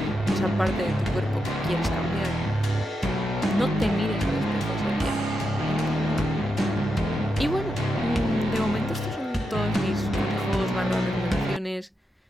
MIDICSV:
0, 0, Header, 1, 4, 480
1, 0, Start_track
1, 0, Key_signature, 4, "minor"
1, 0, Tempo, 788229
1, 1127, Time_signature, 4, 2, 24, 8
1, 7042, End_track
2, 0, Start_track
2, 0, Title_t, "Distorted electric guitar"
2, 0, Program_c, 0, 30
2, 41, Note_on_c, 0, 37, 62
2, 43, Note_on_c, 0, 44, 75
2, 154, Note_off_c, 0, 37, 0
2, 157, Note_off_c, 0, 44, 0
2, 162, Note_on_c, 0, 37, 64
2, 165, Note_on_c, 0, 44, 73
2, 273, Note_off_c, 0, 37, 0
2, 277, Note_off_c, 0, 44, 0
2, 280, Note_on_c, 0, 37, 62
2, 284, Note_on_c, 0, 44, 74
2, 395, Note_off_c, 0, 37, 0
2, 398, Note_on_c, 0, 40, 106
2, 403, Note_off_c, 0, 44, 0
2, 405, Note_on_c, 0, 47, 108
2, 515, Note_off_c, 0, 40, 0
2, 519, Note_off_c, 0, 47, 0
2, 520, Note_on_c, 0, 37, 66
2, 523, Note_on_c, 0, 44, 83
2, 632, Note_off_c, 0, 37, 0
2, 633, Note_off_c, 0, 44, 0
2, 639, Note_on_c, 0, 37, 72
2, 640, Note_on_c, 0, 44, 92
2, 835, Note_off_c, 0, 37, 0
2, 836, Note_off_c, 0, 44, 0
2, 876, Note_on_c, 0, 37, 85
2, 882, Note_on_c, 0, 44, 94
2, 994, Note_off_c, 0, 37, 0
2, 997, Note_off_c, 0, 44, 0
2, 1000, Note_on_c, 0, 40, 101
2, 1004, Note_on_c, 0, 47, 108
2, 1010, Note_on_c, 0, 52, 100
2, 1476, Note_off_c, 0, 40, 0
2, 1479, Note_off_c, 0, 47, 0
2, 1481, Note_off_c, 0, 52, 0
2, 1487, Note_on_c, 0, 37, 66
2, 1491, Note_on_c, 0, 44, 80
2, 1679, Note_off_c, 0, 37, 0
2, 1681, Note_off_c, 0, 44, 0
2, 1842, Note_on_c, 0, 47, 101
2, 1850, Note_on_c, 0, 54, 104
2, 1853, Note_on_c, 0, 59, 103
2, 2078, Note_off_c, 0, 47, 0
2, 2082, Note_off_c, 0, 54, 0
2, 2083, Note_off_c, 0, 59, 0
2, 2089, Note_on_c, 0, 37, 95
2, 2094, Note_on_c, 0, 44, 101
2, 2201, Note_off_c, 0, 37, 0
2, 2203, Note_off_c, 0, 44, 0
2, 2210, Note_on_c, 0, 44, 84
2, 2215, Note_on_c, 0, 51, 96
2, 2321, Note_off_c, 0, 44, 0
2, 2324, Note_off_c, 0, 51, 0
2, 2330, Note_on_c, 0, 45, 111
2, 2334, Note_on_c, 0, 52, 107
2, 2339, Note_on_c, 0, 57, 117
2, 2562, Note_off_c, 0, 45, 0
2, 2564, Note_off_c, 0, 52, 0
2, 2566, Note_off_c, 0, 57, 0
2, 2571, Note_on_c, 0, 42, 102
2, 2576, Note_on_c, 0, 49, 119
2, 2682, Note_off_c, 0, 42, 0
2, 2684, Note_off_c, 0, 49, 0
2, 2685, Note_on_c, 0, 37, 102
2, 2692, Note_on_c, 0, 44, 100
2, 2799, Note_off_c, 0, 37, 0
2, 2802, Note_off_c, 0, 44, 0
2, 2805, Note_on_c, 0, 45, 84
2, 2810, Note_on_c, 0, 52, 93
2, 2919, Note_off_c, 0, 45, 0
2, 2921, Note_off_c, 0, 52, 0
2, 2921, Note_on_c, 0, 37, 113
2, 2926, Note_on_c, 0, 44, 112
2, 3033, Note_off_c, 0, 37, 0
2, 3040, Note_off_c, 0, 44, 0
2, 3041, Note_on_c, 0, 37, 103
2, 3047, Note_on_c, 0, 44, 109
2, 3053, Note_on_c, 0, 49, 119
2, 3275, Note_off_c, 0, 37, 0
2, 3277, Note_off_c, 0, 44, 0
2, 3282, Note_on_c, 0, 37, 71
2, 3283, Note_off_c, 0, 49, 0
2, 3284, Note_on_c, 0, 44, 70
2, 3395, Note_off_c, 0, 37, 0
2, 3398, Note_on_c, 0, 39, 93
2, 3402, Note_off_c, 0, 44, 0
2, 3404, Note_on_c, 0, 46, 99
2, 3408, Note_on_c, 0, 51, 112
2, 3875, Note_off_c, 0, 39, 0
2, 3879, Note_off_c, 0, 46, 0
2, 3881, Note_off_c, 0, 51, 0
2, 3886, Note_on_c, 0, 37, 60
2, 3889, Note_on_c, 0, 44, 70
2, 3999, Note_off_c, 0, 37, 0
2, 4001, Note_off_c, 0, 44, 0
2, 4006, Note_on_c, 0, 37, 68
2, 4009, Note_on_c, 0, 44, 74
2, 4116, Note_off_c, 0, 37, 0
2, 4118, Note_off_c, 0, 44, 0
2, 4123, Note_on_c, 0, 37, 70
2, 4125, Note_on_c, 0, 44, 65
2, 4239, Note_off_c, 0, 37, 0
2, 4241, Note_on_c, 0, 40, 116
2, 4243, Note_off_c, 0, 44, 0
2, 4245, Note_on_c, 0, 47, 115
2, 4357, Note_off_c, 0, 40, 0
2, 4359, Note_off_c, 0, 47, 0
2, 4364, Note_on_c, 0, 37, 65
2, 4368, Note_on_c, 0, 44, 74
2, 4482, Note_off_c, 0, 37, 0
2, 4488, Note_off_c, 0, 44, 0
2, 4490, Note_on_c, 0, 37, 72
2, 4494, Note_on_c, 0, 44, 82
2, 4681, Note_off_c, 0, 37, 0
2, 4683, Note_off_c, 0, 44, 0
2, 4731, Note_on_c, 0, 37, 78
2, 4735, Note_on_c, 0, 44, 87
2, 4842, Note_off_c, 0, 37, 0
2, 4844, Note_off_c, 0, 44, 0
2, 4846, Note_on_c, 0, 40, 112
2, 4849, Note_on_c, 0, 47, 110
2, 4856, Note_on_c, 0, 52, 105
2, 5319, Note_off_c, 0, 40, 0
2, 5321, Note_off_c, 0, 47, 0
2, 5324, Note_off_c, 0, 52, 0
2, 5326, Note_on_c, 0, 37, 74
2, 5329, Note_on_c, 0, 44, 74
2, 5519, Note_off_c, 0, 37, 0
2, 5520, Note_off_c, 0, 44, 0
2, 5809, Note_on_c, 0, 45, 93
2, 5813, Note_on_c, 0, 52, 94
2, 5921, Note_off_c, 0, 45, 0
2, 5923, Note_off_c, 0, 52, 0
2, 5931, Note_on_c, 0, 37, 76
2, 5936, Note_on_c, 0, 44, 81
2, 6122, Note_off_c, 0, 37, 0
2, 6124, Note_off_c, 0, 44, 0
2, 6170, Note_on_c, 0, 37, 93
2, 6172, Note_on_c, 0, 44, 117
2, 6177, Note_on_c, 0, 49, 110
2, 6402, Note_off_c, 0, 37, 0
2, 6403, Note_off_c, 0, 44, 0
2, 6405, Note_off_c, 0, 49, 0
2, 6411, Note_on_c, 0, 47, 118
2, 6415, Note_on_c, 0, 54, 111
2, 6419, Note_on_c, 0, 59, 108
2, 6762, Note_off_c, 0, 47, 0
2, 6764, Note_off_c, 0, 54, 0
2, 6766, Note_off_c, 0, 59, 0
2, 6771, Note_on_c, 0, 47, 96
2, 6778, Note_on_c, 0, 54, 102
2, 6882, Note_off_c, 0, 47, 0
2, 6886, Note_off_c, 0, 54, 0
2, 6890, Note_on_c, 0, 37, 108
2, 6893, Note_on_c, 0, 44, 100
2, 6897, Note_on_c, 0, 49, 114
2, 7042, Note_off_c, 0, 37, 0
2, 7042, Note_off_c, 0, 44, 0
2, 7042, Note_off_c, 0, 49, 0
2, 7042, End_track
3, 0, Start_track
3, 0, Title_t, "Fingered electric bass"
3, 0, Program_c, 1, 33
3, 46, Note_on_c, 1, 25, 79
3, 158, Note_off_c, 1, 25, 0
3, 164, Note_on_c, 1, 25, 74
3, 277, Note_off_c, 1, 25, 0
3, 282, Note_on_c, 1, 25, 94
3, 396, Note_off_c, 1, 25, 0
3, 403, Note_on_c, 1, 28, 88
3, 513, Note_off_c, 1, 28, 0
3, 516, Note_on_c, 1, 25, 90
3, 633, Note_off_c, 1, 25, 0
3, 647, Note_on_c, 1, 25, 95
3, 870, Note_off_c, 1, 25, 0
3, 878, Note_on_c, 1, 25, 112
3, 994, Note_off_c, 1, 25, 0
3, 1001, Note_on_c, 1, 28, 104
3, 1460, Note_off_c, 1, 28, 0
3, 1485, Note_on_c, 1, 25, 77
3, 1709, Note_off_c, 1, 25, 0
3, 1846, Note_on_c, 1, 35, 110
3, 2070, Note_off_c, 1, 35, 0
3, 2080, Note_on_c, 1, 25, 95
3, 2195, Note_off_c, 1, 25, 0
3, 2205, Note_on_c, 1, 32, 109
3, 2318, Note_off_c, 1, 32, 0
3, 2325, Note_on_c, 1, 33, 103
3, 2549, Note_off_c, 1, 33, 0
3, 2568, Note_on_c, 1, 30, 110
3, 2679, Note_off_c, 1, 30, 0
3, 2692, Note_on_c, 1, 25, 105
3, 2802, Note_off_c, 1, 25, 0
3, 2812, Note_on_c, 1, 33, 107
3, 2921, Note_off_c, 1, 33, 0
3, 2933, Note_on_c, 1, 25, 96
3, 3042, Note_off_c, 1, 25, 0
3, 3048, Note_on_c, 1, 25, 92
3, 3271, Note_off_c, 1, 25, 0
3, 3288, Note_on_c, 1, 25, 92
3, 3399, Note_off_c, 1, 25, 0
3, 3413, Note_on_c, 1, 27, 93
3, 3866, Note_off_c, 1, 27, 0
3, 3886, Note_on_c, 1, 25, 80
3, 3998, Note_off_c, 1, 25, 0
3, 4010, Note_on_c, 1, 25, 83
3, 4120, Note_off_c, 1, 25, 0
3, 4133, Note_on_c, 1, 25, 87
3, 4242, Note_off_c, 1, 25, 0
3, 4247, Note_on_c, 1, 28, 97
3, 4359, Note_off_c, 1, 28, 0
3, 4371, Note_on_c, 1, 25, 87
3, 4481, Note_off_c, 1, 25, 0
3, 4484, Note_on_c, 1, 25, 83
3, 4709, Note_off_c, 1, 25, 0
3, 4727, Note_on_c, 1, 25, 108
3, 4839, Note_off_c, 1, 25, 0
3, 4849, Note_on_c, 1, 28, 109
3, 5304, Note_off_c, 1, 28, 0
3, 5327, Note_on_c, 1, 25, 87
3, 5551, Note_off_c, 1, 25, 0
3, 5814, Note_on_c, 1, 33, 101
3, 5923, Note_off_c, 1, 33, 0
3, 5934, Note_on_c, 1, 25, 86
3, 6154, Note_off_c, 1, 25, 0
3, 6173, Note_on_c, 1, 25, 96
3, 6394, Note_off_c, 1, 25, 0
3, 6411, Note_on_c, 1, 35, 107
3, 6745, Note_off_c, 1, 35, 0
3, 6775, Note_on_c, 1, 35, 104
3, 6883, Note_off_c, 1, 35, 0
3, 6891, Note_on_c, 1, 25, 98
3, 7042, Note_off_c, 1, 25, 0
3, 7042, End_track
4, 0, Start_track
4, 0, Title_t, "Drums"
4, 165, Note_on_c, 9, 51, 107
4, 173, Note_on_c, 9, 38, 107
4, 226, Note_off_c, 9, 51, 0
4, 233, Note_off_c, 9, 38, 0
4, 405, Note_on_c, 9, 51, 70
4, 406, Note_on_c, 9, 36, 71
4, 466, Note_off_c, 9, 51, 0
4, 467, Note_off_c, 9, 36, 0
4, 535, Note_on_c, 9, 38, 35
4, 596, Note_off_c, 9, 38, 0
4, 646, Note_on_c, 9, 36, 79
4, 646, Note_on_c, 9, 51, 101
4, 707, Note_off_c, 9, 36, 0
4, 707, Note_off_c, 9, 51, 0
4, 883, Note_on_c, 9, 51, 83
4, 944, Note_off_c, 9, 51, 0
4, 1125, Note_on_c, 9, 51, 106
4, 1126, Note_on_c, 9, 36, 120
4, 1186, Note_off_c, 9, 51, 0
4, 1187, Note_off_c, 9, 36, 0
4, 1368, Note_on_c, 9, 51, 90
4, 1429, Note_off_c, 9, 51, 0
4, 1605, Note_on_c, 9, 51, 121
4, 1666, Note_off_c, 9, 51, 0
4, 1842, Note_on_c, 9, 51, 80
4, 1846, Note_on_c, 9, 36, 79
4, 1903, Note_off_c, 9, 51, 0
4, 1907, Note_off_c, 9, 36, 0
4, 2083, Note_on_c, 9, 51, 106
4, 2091, Note_on_c, 9, 38, 121
4, 2144, Note_off_c, 9, 51, 0
4, 2151, Note_off_c, 9, 38, 0
4, 2324, Note_on_c, 9, 51, 87
4, 2326, Note_on_c, 9, 36, 87
4, 2385, Note_off_c, 9, 51, 0
4, 2387, Note_off_c, 9, 36, 0
4, 2562, Note_on_c, 9, 51, 120
4, 2566, Note_on_c, 9, 36, 85
4, 2623, Note_off_c, 9, 51, 0
4, 2627, Note_off_c, 9, 36, 0
4, 2806, Note_on_c, 9, 51, 94
4, 2867, Note_off_c, 9, 51, 0
4, 3045, Note_on_c, 9, 49, 124
4, 3047, Note_on_c, 9, 36, 120
4, 3106, Note_off_c, 9, 49, 0
4, 3108, Note_off_c, 9, 36, 0
4, 3287, Note_on_c, 9, 51, 84
4, 3348, Note_off_c, 9, 51, 0
4, 3523, Note_on_c, 9, 51, 104
4, 3584, Note_off_c, 9, 51, 0
4, 3761, Note_on_c, 9, 51, 74
4, 3766, Note_on_c, 9, 36, 76
4, 3822, Note_off_c, 9, 51, 0
4, 3827, Note_off_c, 9, 36, 0
4, 4001, Note_on_c, 9, 51, 105
4, 4009, Note_on_c, 9, 38, 113
4, 4062, Note_off_c, 9, 51, 0
4, 4069, Note_off_c, 9, 38, 0
4, 4243, Note_on_c, 9, 51, 70
4, 4247, Note_on_c, 9, 36, 88
4, 4304, Note_off_c, 9, 51, 0
4, 4308, Note_off_c, 9, 36, 0
4, 4483, Note_on_c, 9, 51, 101
4, 4487, Note_on_c, 9, 36, 84
4, 4544, Note_off_c, 9, 51, 0
4, 4548, Note_off_c, 9, 36, 0
4, 4727, Note_on_c, 9, 51, 85
4, 4788, Note_off_c, 9, 51, 0
4, 4968, Note_on_c, 9, 51, 109
4, 4969, Note_on_c, 9, 36, 126
4, 5029, Note_off_c, 9, 51, 0
4, 5030, Note_off_c, 9, 36, 0
4, 5210, Note_on_c, 9, 51, 84
4, 5271, Note_off_c, 9, 51, 0
4, 5450, Note_on_c, 9, 51, 110
4, 5511, Note_off_c, 9, 51, 0
4, 5690, Note_on_c, 9, 51, 82
4, 5691, Note_on_c, 9, 36, 80
4, 5751, Note_off_c, 9, 51, 0
4, 5752, Note_off_c, 9, 36, 0
4, 5933, Note_on_c, 9, 51, 119
4, 5940, Note_on_c, 9, 38, 125
4, 5994, Note_off_c, 9, 51, 0
4, 6001, Note_off_c, 9, 38, 0
4, 6172, Note_on_c, 9, 36, 73
4, 6174, Note_on_c, 9, 51, 74
4, 6233, Note_off_c, 9, 36, 0
4, 6235, Note_off_c, 9, 51, 0
4, 6412, Note_on_c, 9, 36, 87
4, 6415, Note_on_c, 9, 51, 113
4, 6473, Note_off_c, 9, 36, 0
4, 6475, Note_off_c, 9, 51, 0
4, 6652, Note_on_c, 9, 51, 89
4, 6713, Note_off_c, 9, 51, 0
4, 6890, Note_on_c, 9, 51, 122
4, 6891, Note_on_c, 9, 36, 119
4, 6951, Note_off_c, 9, 51, 0
4, 6952, Note_off_c, 9, 36, 0
4, 7042, End_track
0, 0, End_of_file